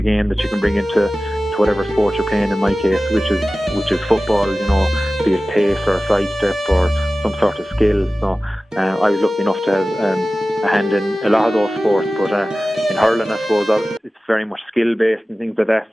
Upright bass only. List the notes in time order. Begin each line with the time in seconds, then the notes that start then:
Already playing: A1
0.65 D2
1.66 A1
2.67 D2
3.67 A1
4.68 D2
5.69 A1
6.71 D2
7.71 A1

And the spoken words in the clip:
game that you can bring into to whatever sport you're playing. In my case, which is which is football, you know, be it pace or a sidestep or some sort of skill. So uh, I was lucky enough to have um, a hand in a lot of those sports, but uh, in hurling, I suppose it's very much skill based and things like that.